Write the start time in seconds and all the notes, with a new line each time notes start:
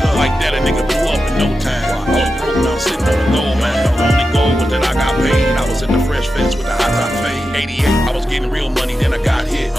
Already playing: D#2 E5 G5
0.12 F2 C3 E3 A3 C4 E4 F4 F5 A5
0.51 A4 C5
0.61 C2 C3 E3 A3 C4 E4 F4
0.88 C5 E5
1.10 C#2 G#3 C#4 F4 G#4 D#5
1.34 G#1 C#3 F3 G#3 C#4 F4
1.83 C#5 F5
2.06 C#2 C#3 F3 A#3 C4 C#4 F4 C#5 G5
2.40 G4 A#4
2.53 C#2 C#3 F3 A#3 C4 C#4 F4
2.75 A#4 C#5
3.01 F2 A3 C4 F4 A4 C5
3.25 C2 C3 F3 A3 C4 F4
3.74 G#1 C5 E5
3.96 A#1 D3 A#3 D4 F4 D5 F5
4.34 F4 A4
4.44 F1 D3 A#3 D4 F4
4.69 A4 C5
4.92 C2 A#3 C4 E4 G4 A#4
5.16 G1 C3 E3 A#3 C4 E4
5.29 A4 C5
5.63 E4 G4
5.88 F2 C3 F3 A3 C4 F4 A4
6.14 A#4 D5
6.37 C2 C3 F3 A3 C4 F4 A4 C5
6.63 D5 F5
6.85 A#1 A#3 D4 G#4
7.10 F1 F3 G#3 A#3 D4 F4 G#4
7.85 D#2 D#3 G3 A#3 D#4 G4 A#5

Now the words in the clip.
Like that, a nigga blew up in no time. I was broke, now I'm sitting on a gold mine. The only goal was that I got paid. I was at the Fresh Fest with the hot top fade. 88, I was getting real money, then I got hit.